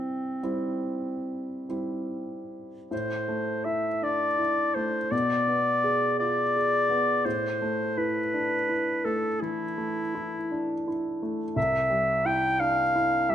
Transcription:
Already playing: G3 C4 E4
0.43 G3 C4 E4
1.69 G3 C4 E4
2.91 A2 C5
3.28 A3
3.65 E4 E5
4.02 D4 D5
4.39 E4
4.75 A3 C5
5.11 B2 D5
5.48 B3
5.84 G#4
6.20 F4 D5
6.56 G#4
6.90 B3
7.25 A2 C5
7.62 A3
7.98 E4 B4
8.34 D4
8.69 E4
9.05 A3 A4
9.41 E3 E4
9.78 A3
10.15 E4
10.52 D4
10.88 E4
11.23 A3
11.56 C2 E5
11.90 G3
12.25 E4 G5
12.60 D4 F5
12.95 E4
13.29 G3 E5

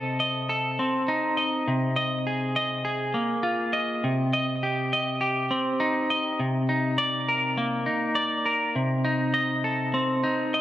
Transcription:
Already playing: C3 A4 D#5
0.20 D#5
0.49 A4
0.79 C4
1.08 D#4
1.37 D#5
1.68 C3
1.96 D#5
2.27 G#4
2.56 D#5
2.85 G#4
3.14 A#3
3.43 F4
3.73 D#5
4.04 C3
4.33 D#5
4.63 G4
4.93 D#5
5.21 G4
5.51 C4
5.80 D#4
6.10 D#5
6.40 C3
6.69 D#4
6.98 D5
7.28 A#4
7.58 A#3
7.86 D#4
8.15 D5
8.46 A#4
8.76 C3
9.05 D#4
9.34 D#5
9.64 A4
9.94 C4
10.23 D#4
10.54 D#5

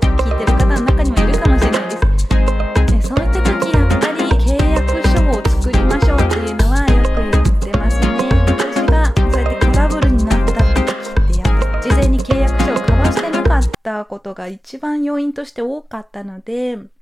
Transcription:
0.02 C2 D#3 G3 C4 D#4 G4, kick, low conga, shaker
0.19 C5, shaker
0.31 D#5
0.47 A#1 G3 C4 D#4 G4, cross-stick, high bongo, shaker
0.60 kick, high bongo, low conga, shaker
0.76 low bongo, shaker
0.88 C2 G3 C4 D#4 G4 C5, kick
1.05 shaker
1.17 F1 F3 G#3 C4 D#4 G4 G#4, low conga, shaker
1.34 A#4, low bongo, shaker
1.45 C2 G#4, kick, cross-stick
1.62 G#3 C4 D#4 G4, cross-stick, low bongo, shaker
1.74 C5, clap, high bongo, shaker
1.90 shaker
2.02 G1, cross-stick
2.19 shaker
2.31 G#1 G#3 C4 D#4 G#4 C5, kick, low conga, shaker
2.47 C5, shaker
2.60 D#5
2.76 C2 G#3 C4 D#4 G#4, cross-stick, high bongo, shaker
2.88 kick, high bongo, low conga, shaker
3.04 low bongo, shaker
3.16 A#1 F3 G#3 A#3 C4 C#4 F4 A#4 C#5, kick
3.33 shaker
3.45 G#3 C4 C#4 F4, low conga, shaker
3.62 C5, low bongo, shaker
3.74 F2 A#4, kick, cross-stick
3.90 G#3 C4 C#4 F4, low bongo, shaker
4.02 G#4, cross-stick, clap, high bongo, shaker
4.19 G#3 C4 C#4 F4, shaker
4.31 A#1 A#4, cross-stick
4.47 shaker
4.59 C2 G3 C4 D#4 G4 C5, kick, low conga, shaker
4.76 C5, shaker
4.88 C5, shaker
5.04 A#1 G3 C4 D#4 G4, cross-stick, high bongo, shaker
5.16 kick, high bongo, low conga, shaker
5.33 low bongo, shaker
5.45 C2 G3 C4 D#4 G4 A#4, kick, open hi-hat
5.62 shaker
5.73 F1 G#3 C4 D#4 F4 G4 G#4 F5, kick, low conga, shaker
5.91 G#4, low bongo, shaker
6.02 C2 A#4, kick, cross-stick
6.18 G#3 C4 D#4 G4, cross-stick, mid tom, low bongo, shaker
6.31 G#4, clap, high bongo, shaker
6.47 shaker
6.59 G1, cross-stick, open hi-hat, shaker
6.76 shaker
6.88 G#1 G#3 C4 D#4 G#4 D#5, kick, low conga, shaker
7.05 C5, shaker
7.17 D#5
7.33 C2 G#3 C4 D#4 G#4, cross-stick, high bongo, shaker
7.45 kick, high bongo, low conga, shaker
7.62 low bongo, shaker
7.74 A#1 G#3 A#3 C4 C#4 F4 G#4 C#5, kick
7.90 shaker
8.02 G#3 A#3 C#4 F4, low conga, shaker
8.19 C5, low bongo, shaker
8.31 F2 A#4, kick, cross-stick
8.47 G#3 C4 C#4 F4, low bongo, shaker
8.59 G#4, cross-stick, clap, high bongo, shaker
8.76 G#3 C4 C#4 F4, shaker
8.88 A#1 A#4, cross-stick
9.05 shaker
9.16 C2 G3 C4 D#4 G4 C5, kick, low conga, shaker
9.33 C5, shaker
9.46 D#5
9.61 A#1 G3 C4 D#4 G4, cross-stick, high bongo, shaker
9.74 kick, high bongo, low conga, shaker
9.90 low bongo, shaker
10.02 C2 G3 C4 D#4 G4 C5, kick
10.19 shaker
10.30 F1 G#3 C4 D#4 F4 G4 C5, low conga, shaker
10.48 A#4, low bongo, shaker
10.59 C2 G#4, kick, cross-stick
10.76 G#3 C4 D#4 G4, cross-stick, low bongo, shaker
10.88 C5, clap, high bongo, shaker
11.04 shaker
11.17 G1, cross-stick
11.33 shaker
11.45 G#1 D#3 G#3 A#3 C4 D#4 G#4 A#4, kick, low conga, shaker
11.62 C5, shaker
11.74 D#5
11.90 C2 G#3 C4 D#4 G#4, cross-stick, high bongo, shaker
12.02 kick, high bongo, low conga, shaker
12.18 low bongo, shaker
12.30 A#1 F3 G#3 C4 C#4 F4 G#4 C#5, kick
12.47 shaker
12.59 G#3 C4 C#4 F4, low conga, shaker
12.76 C5, low bongo, shaker
12.88 F2 A#4, kick, cross-stick
13.04 G#3 C4 C#4 F4, low bongo, shaker
13.17 G#4, cross-stick, clap, high bongo, shaker
13.33 G#3 C4 C#4 F4, shaker
13.45 A#1 A#4, cross-stick
13.62 shaker

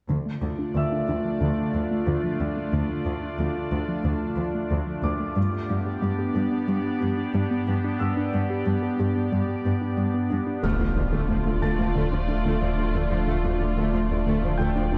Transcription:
0.09 D2 D3 A3 D4 F4 D5
0.26 A3
0.42 D2
0.59 D4
0.75 D2 D3 E5 E6
0.92 D4
1.08 D2 D4
1.25 F3
1.42 D2 D3
1.74 D2 F3
1.91 A3
2.07 D2 D3
2.24 F3
2.40 D2 A3
2.57 A3
2.73 D2 D3
2.90 A3
3.06 D2
3.23 D4
3.39 D2 D3
3.56 D4
3.72 D2 D4
3.89 F3
4.05 D2 D3
4.37 D2 F3
4.55 A3
4.71 D2 D3
4.87 F3
5.03 D2 A3 D6
5.20 A3
5.36 G2 G3 B3 D4 G4 D5
5.53 D4
5.70 G2
5.86 G4
6.02 G2 G3
6.19 G4
6.35 G2 G4
6.52 B3
6.68 G2 G3
7.01 G2 B3
7.18 D4
7.34 G2 G3
7.51 B3
7.67 G2 D4
7.84 D4
7.99 G2 G3 E6
8.17 D4
8.34 G2
8.50 G4
8.66 G2 G3
8.83 G4
8.99 G2 G4
9.16 B3
9.32 G2 G3
9.65 G2 B3
9.81 D4
9.97 G2 G3
10.14 B3
10.30 G2 D4
10.47 D4
10.62 D1 D2 D3 A3 D4 F4 D5 F6, impact
10.80 D2 F3 A3
10.96 D2 D3 A3
11.12 D2 D3 A3
11.29 D2 F3 A3
11.46 D2 D3 A3
11.61 D2 D3 A3 A5 A6
11.79 D2 F3 A3
11.96 D2 D3 A3
12.12 D2 F3 D4
12.29 D2 D3 D4
12.45 D2 D3 A3
12.61 D2 F3
12.78 D2 D3 A3
12.95 D2 D3 A3
13.11 D2 F3
13.27 D2 D3 A3
13.44 D2 F3 A3
13.61 D2 D3 A3
13.77 D2 D3 A3
13.93 D2 F3 A3
14.10 D2 D3 A3
14.26 D2 D3 A3
14.43 D2 F3 A3
14.58 D2 D3 A3 G5 G6
14.76 D2 F3 D4
14.92 D2 D3 D4

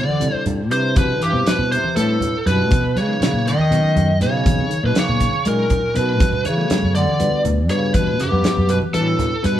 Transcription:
Already playing: D5
0.00 D3
0.09 muted fretless electric bass stroke, high conga
0.20 C3 G3 C4 D4 E4 A4, closed hi-hat
0.34 muted fretless electric bass stroke, low conga
0.46 G2, closed hi-hat, low conga
0.70 C3 G3 C4 D4 E4 B4 C5, closed hi-hat
0.96 B2 B4, kick, closed hi-hat, high conga
1.21 G2 E3 G4, closed hi-hat
1.32 B2 G3 C4 D4 E4 C5
1.46 B2 B4, muted fretless electric bass stroke, snare, closed hi-hat
1.59 B2, low conga
1.72 C3 C5, closed hi-hat
1.84 muted fretless electric bass stroke, high conga
1.95 A2 G3 A3 C4 D4 E4 A4 B4, closed hi-hat
2.09 low conga
2.21 closed hi-hat, low conga
2.45 F#2 G3 C4 D4 E4 G4 B4, closed hi-hat
2.50 B2
2.71 B2, kick, closed hi-hat, high conga
2.83 low conga
2.96 C#3 G#3 C#5, closed hi-hat
3.08 F#3 B3 C#4 D#4 A#4
3.21 B2 C#3 C#5, snare, closed hi-hat
3.33 A#2
3.47 D#3 D#5, snare, closed hi-hat
3.58 muted fretless electric bass stroke, high conga
3.71 B2 F#3 B3 C#4 D#4 A#4, snare, closed hi-hat
3.84 muted fretless electric bass stroke, low conga
3.96 F#2, closed hi-hat, low conga
4.21 B2 C#3 F#3 B3 C#4 D#4 G#4 C#5, closed hi-hat
4.46 kick, closed hi-hat, high conga
4.59 low conga
4.71 D#3, closed hi-hat, low conga
4.83 A#2 B2 F#3 B3 C#4 D#4 A#4 B4
4.95 C#3 C#5, muted fretless electric bass stroke, snare, closed hi-hat, low conga
5.09 A#2, low conga
5.20 kick, closed hi-hat
5.33 muted fretless electric bass stroke, high conga, low conga
5.45 A#2 F#3 G#3 C#4 D#4 A#4, closed hi-hat, low conga
5.70 kick, closed hi-hat, low conga
5.83 low conga
5.94 B2 F#3 B3 C#4 D#4 A#4 B4, closed hi-hat
6.20 G2, kick, closed hi-hat, high conga
6.33 low conga
6.45 C#3 E3 C#5, closed hi-hat
6.57 G3 A3 B3 F#4 A4
6.70 G2, snare, closed hi-hat
6.83 F#2, low conga
6.95 D3 D5, closed hi-hat
7.08 muted fretless electric bass stroke, high conga
7.19 G2 G3 B3 D4 F#4 B4, closed hi-hat
7.33 muted fretless electric bass stroke, low conga
7.45 D2, closed hi-hat, low conga
7.69 G2 C#3 G3 B3 D4 F#4 B4 C#5, closed hi-hat
7.94 B2 B4, kick, closed hi-hat, high conga
8.07 low conga
8.20 G2 C#3 G4, snare, closed hi-hat
8.31 F#2 G3 B3 D4 B4 F#5
8.44 muted fretless electric bass stroke, snare, closed hi-hat
8.57 F#2, low conga
8.69 B2 B4, closed hi-hat
8.82 muted fretless electric bass stroke, high conga
8.93 A2 E3 G3 B3 D4 F#4 A4 B4, closed hi-hat
9.19 snare, closed hi-hat, low conga
9.43 G2 G3 B3 D4 F#4 B4, closed hi-hat
9.47 B2

